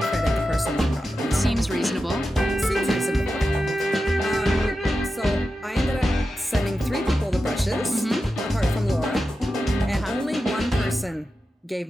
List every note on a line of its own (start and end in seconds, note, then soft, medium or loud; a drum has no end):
0.00 0.10 G3 medium
0.00 0.15 D4 medium
0.00 0.13 G4 medium
0.00 0.12 C5 medium
0.00 0.76 E5 loud
0.00 snare soft
0.00 closed hi-hat medium
0.13 0.24 G#1 medium
0.13 muted overdriven electric guitar stroke soft
0.13 closed hi-hat medium
0.13 shaker soft
0.25 0.60 A1 loud
0.25 0.36 A3 medium
0.25 0.41 D4 medium
0.25 0.39 G4 medium
0.25 0.38 C5 medium
0.25 kick loud
0.25 closed hi-hat medium
0.25 shaker medium
0.39 muted overdriven electric guitar stroke soft
0.39 shaker medium
0.52 muted overdriven electric guitar stroke soft
0.52 muted clean electric guitar stroke medium
0.52 kick medium
0.52 closed hi-hat medium
0.52 shaker medium
0.65 0.76 C4 medium
0.65 0.77 D4 medium
0.65 0.77 G4 medium
0.65 0.77 C5 medium
0.65 snare soft
0.65 closed hi-hat soft
0.65 shaker soft
0.78 0.90 D2 loud
0.78 0.91 B3 loud
0.78 0.92 C4 loud
0.78 0.89 C4 medium
0.78 0.92 D4 medium
0.78 0.92 G4 loud
0.78 muted overdriven electric guitar stroke soft
0.78 snare loud
0.78 shaker medium
0.92 muted overdriven electric guitar stroke soft
0.92 muted clean electric guitar stroke soft
0.92 closed hi-hat soft
0.92 shaker medium
1.04 1.16 A2 loud
1.04 1.11 D4 loud
1.04 1.12 G4 loud
1.04 snare soft
1.04 closed hi-hat medium
1.18 1.28 A3 medium
1.18 1.43 B3 medium
1.18 1.43 C4 medium
1.18 1.43 D4 medium
1.18 1.30 D4 medium
1.18 1.30 G4 medium
1.18 1.44 G4 loud
1.18 1.31 C5 medium
1.18 closed hi-hat soft
1.18 shaker medium
1.31 1.54 G2 medium
1.31 1.46 D4 loud
1.31 1.46 G4 medium
1.31 1.47 C5 loud
1.31 muted clean electric guitar stroke soft
1.31 kick loud
1.31 closed hi-hat medium
1.31 shaker medium
1.44 1.54 G3 medium
1.44 kick medium
1.44 shaker medium
1.56 1.67 E3 medium
1.56 muted overdriven electric guitar stroke soft
1.56 kick medium
1.56 snare soft
1.56 closed hi-hat medium
1.70 2.01 B3 loud
1.70 2.02 C4 medium
1.70 2.02 D4 medium
1.70 1.83 D4 medium
1.70 1.82 G4 medium
1.70 2.02 A4 loud
1.70 1.82 C5 medium
1.70 closed hi-hat medium
1.70 shaker medium
1.82 muted overdriven electric guitar stroke soft
1.82 snare loud
1.82 shaker medium
1.96 2.08 E2 loud
1.96 muted overdriven electric guitar stroke soft
1.96 closed hi-hat soft
1.96 shaker medium
2.09 2.24 E1 medium
2.09 2.20 G3 medium
2.09 2.24 D4 medium
2.09 2.24 G4 medium
2.09 2.22 C5 medium
2.09 closed hi-hat medium
2.23 2.37 D#1 medium
2.23 muted overdriven electric guitar stroke soft
2.23 snare soft
2.23 closed hi-hat medium
2.23 shaker soft
2.36 2.70 E1 loud
2.36 2.45 E3 medium
2.36 2.54 G3 medium
2.36 2.55 B3 medium
2.36 2.51 D4 medium
2.36 2.55 D4 medium
2.36 2.56 F#4 medium
2.36 2.61 G4 loud
2.36 2.50 G4 medium
2.36 2.49 B4 medium
2.36 kick loud
2.36 closed hi-hat medium
2.36 shaker medium
2.49 muted overdriven electric guitar stroke soft
2.49 closed hi-hat soft
2.49 shaker medium
2.62 2.75 A4 medium
2.62 muted overdriven electric guitar stroke soft
2.62 muted clean electric guitar stroke medium
2.62 kick medium
2.62 closed hi-hat medium
2.62 shaker medium
2.75 3.24 G3 medium
2.75 3.25 B3 medium
2.75 2.85 B3 medium
2.75 3.25 D4 medium
2.75 2.87 D4 soft
2.75 2.82 F4 medium
2.75 2.81 G4 loud
2.75 2.87 G4 medium
2.75 2.86 B4 medium
2.75 snare soft
2.75 closed hi-hat soft
2.75 shaker medium
2.83 3.29 G4 loud
2.88 3.00 B1 loud
2.88 2.98 B3 medium
2.88 3.25 G4 medium
2.88 muted overdriven electric guitar stroke soft
2.88 snare loud
2.88 shaker medium
3.01 muted overdriven electric guitar stroke soft
3.01 muted clean electric guitar stroke soft
3.01 shaker medium
3.15 3.26 E2 medium
3.15 kick loud
3.15 closed hi-hat medium
3.26 3.37 A3 medium
3.26 3.39 D4 medium
3.26 5.97 G4 loud
3.26 3.39 G4 medium
3.26 3.40 B4 medium
3.26 closed hi-hat soft
3.26 shaker medium
3.40 3.63 D2 medium
3.40 3.55 D4 medium
3.40 3.55 G4 medium
3.40 3.55 B4 loud
3.40 muted clean electric guitar stroke soft
3.40 kick medium
3.40 closed hi-hat medium
3.40 shaker medium
3.53 3.64 G3 medium
3.53 shaker medium
3.67 3.76 E3 medium
3.67 muted overdriven electric guitar stroke soft
3.67 closed hi-hat medium
3.80 3.92 D4 soft
3.80 3.92 G4 medium
3.80 3.91 B4 medium
3.80 closed hi-hat medium
3.80 shaker medium
3.92 snare loud
3.92 shaker medium
4.05 4.18 E2 loud
4.05 muted overdriven electric guitar stroke soft
4.05 snare soft
4.05 closed hi-hat soft
4.05 shaker medium
4.19 4.29 G3 medium
4.19 4.33 D4 medium
4.19 4.32 G4 medium
4.19 4.31 B4 medium
4.19 snare soft
4.19 closed hi-hat medium
4.32 4.44 D#1 medium
4.32 muted overdriven electric guitar stroke soft
4.32 closed hi-hat medium
4.32 shaker soft
4.45 4.63 E1 loud
4.45 4.63 G3 loud
4.45 4.64 B3 loud
4.45 4.63 D4 loud
4.45 4.64 D4 loud
4.45 4.63 G4 loud
4.45 4.64 G4 loud
4.45 4.64 B4 medium
4.45 kick loud
4.45 snare loud
4.45 crash medium
4.83 5.03 E1 medium
4.83 5.02 G3 loud
4.83 5.02 B3 loud
4.83 5.03 D4 loud
4.83 5.02 G4 loud
4.83 5.03 G4 loud
4.83 5.02 B4 loud
4.83 kick medium
4.83 snare loud
5.23 5.42 E1 loud
5.23 5.42 G3 medium
5.23 5.42 B3 loud
5.23 5.42 D4 loud
5.23 5.42 G4 loud
5.23 5.41 B4 loud
5.23 kick loud
5.23 snare loud
5.75 5.94 E1 loud
5.75 5.94 G3 medium
5.75 5.94 B3 medium
5.75 5.94 D4 medium
5.75 5.94 D4 loud
5.75 5.94 G4 loud
5.75 5.93 B4 loud
5.75 kick loud
5.75 snare loud
6.01 6.20 E1 loud
6.01 6.20 G3 loud
6.01 6.20 B3 loud
6.01 6.20 D4 loud
6.01 6.20 G4 medium
6.01 6.20 B4 medium
6.01 kick loud
6.01 snare loud
6.01 crash medium
6.53 6.88 A1 loud
6.53 6.64 A3 medium
6.53 6.68 D4 medium
6.53 6.66 G4 loud
6.53 6.66 C5 loud
6.53 kick loud
6.53 closed hi-hat medium
6.53 shaker medium
6.66 muted overdriven electric guitar stroke soft
6.66 closed hi-hat soft
6.66 shaker medium
6.80 7.05 B3 medium
6.80 7.05 C4 medium
6.80 7.05 D4 medium
6.80 7.06 G4 loud
6.80 muted overdriven electric guitar stroke soft
6.80 muted clean electric guitar stroke soft
6.80 kick medium
6.80 closed hi-hat medium
6.93 7.03 C4 medium
6.93 7.05 D4 medium
6.93 7.05 G4 medium
6.93 7.05 C5 medium
6.93 closed hi-hat soft
6.93 shaker medium
7.05 7.18 D2 loud
7.05 7.16 C4 medium
7.05 muted overdriven electric guitar stroke medium
7.05 snare loud
7.05 shaker medium
7.20 muted overdriven electric guitar stroke soft
7.20 muted clean electric guitar stroke soft
7.20 shaker medium
7.32 7.44 A2 medium
7.32 7.51 B3 loud
7.32 7.51 C4 medium
7.32 7.51 D4 medium
7.32 7.52 F#4 medium
7.32 kick loud
7.32 closed hi-hat medium
7.45 7.55 A3 medium
7.45 7.57 D4 medium
7.45 7.58 G4 medium
7.45 7.59 C5 medium
7.45 closed hi-hat medium
7.45 shaker medium
7.58 7.81 G2 medium
7.58 muted overdriven electric guitar stroke medium
7.58 muted clean electric guitar stroke soft
7.58 kick medium
7.58 closed hi-hat medium
7.58 shaker medium
7.70 7.81 G3 medium
7.70 8.21 B3 loud
7.70 8.21 C4 medium
7.70 8.22 D4 loud
7.70 7.84 D4 medium
7.70 7.85 G4 medium
7.70 8.22 G4 loud
7.70 7.85 C5 medium
7.70 shaker medium
7.85 7.94 E3 medium
7.85 muted overdriven electric guitar stroke soft
7.85 closed hi-hat medium
7.97 muted overdriven electric guitar stroke medium
7.97 closed hi-hat medium
7.97 shaker medium
8.10 snare loud
8.10 shaker medium
8.22 8.35 A2 loud
8.22 muted overdriven electric guitar stroke soft
8.22 snare soft
8.22 shaker soft
8.36 8.47 G3 medium
8.36 8.51 D4 medium
8.36 8.49 G4 loud
8.36 8.48 C5 medium
8.36 snare soft
8.36 closed hi-hat medium
8.36 shaker medium
8.49 8.61 G#1 loud
8.49 muted overdriven electric guitar stroke soft
8.49 closed hi-hat medium
8.49 shaker soft
8.62 8.96 A1 loud
8.62 8.73 A3 medium
8.62 8.77 D4 medium
8.62 8.76 G4 medium
8.62 8.75 C5 loud
8.62 kick loud
8.62 closed hi-hat medium
8.62 shaker medium
8.75 muted overdriven electric guitar stroke soft
8.75 closed hi-hat soft
8.75 shaker medium
8.88 9.13 B3 medium
8.88 9.14 C4 medium
8.88 9.14 D4 medium
8.88 9.14 G4 loud
8.88 muted overdriven electric guitar stroke soft
8.88 muted clean electric guitar stroke medium
8.88 kick medium
8.88 closed hi-hat medium
9.02 9.12 C4 medium
9.02 9.14 D4 soft
9.02 9.14 G4 medium
9.02 9.14 C5 medium
9.02 snare soft
9.02 closed hi-hat soft
9.02 shaker medium
9.14 9.27 D2 medium
9.14 9.25 C4 medium
9.14 muted overdriven electric guitar stroke soft
9.14 snare loud
9.14 shaker medium
9.28 muted overdriven electric guitar stroke soft
9.28 muted clean electric guitar stroke soft
9.28 shaker medium
9.40 9.53 A2 loud
9.40 9.78 B3 loud
9.40 9.78 C4 loud
9.40 9.78 D4 medium
9.40 9.48 F#4 medium
9.40 snare soft
9.40 closed hi-hat medium
9.48 9.82 G4 loud
9.54 9.64 A3 medium
9.54 9.66 D4 medium
9.54 9.67 G4 medium
9.54 9.68 C5 medium
9.54 closed hi-hat medium
9.54 shaker medium
9.67 9.90 G2 loud
9.67 9.82 D4 medium
9.67 9.83 G4 medium
9.67 9.83 C5 medium
9.67 muted clean electric guitar stroke soft
9.67 kick loud
9.67 closed hi-hat medium
9.67 shaker medium
9.80 9.90 G3 medium
9.80 kick loud
9.80 shaker medium
9.93 10.04 E3 medium
9.93 muted overdriven electric guitar stroke soft
9.93 kick medium
9.93 snare soft
9.93 closed hi-hat medium
10.06 10.19 D4 medium
10.06 10.19 G4 medium
10.06 10.18 C5 medium
10.06 closed hi-hat medium
10.06 shaker medium
10.19 10.56 B3 loud
10.19 10.57 C4 medium
10.19 10.57 D4 medium
10.19 10.57 G4 loud
10.19 shaker medium
10.32 muted overdriven electric guitar stroke soft
10.32 snare medium
10.32 shaker medium
10.46 10.55 G3 medium
10.46 10.60 D4 medium
10.46 10.59 G4 medium
10.46 10.58 C5 medium
10.46 muted upright bass stroke soft
10.46 snare medium
10.46 shaker medium
10.59 10.70 E2 medium
10.59 muted overdriven electric guitar stroke soft
10.59 snare medium
10.59 shaker soft
10.71 10.96 A1 loud
10.71 10.88 A3 medium
10.71 10.97 B3 medium
10.71 10.97 C4 medium
10.71 10.97 D4 medium
10.71 10.88 D4 medium
10.71 10.97 G4 medium
10.71 10.88 G4 medium
10.71 10.89 C5 medium
10.71 kick loud
10.71 floor tom loud
10.71 crash medium
10.71 shaker medium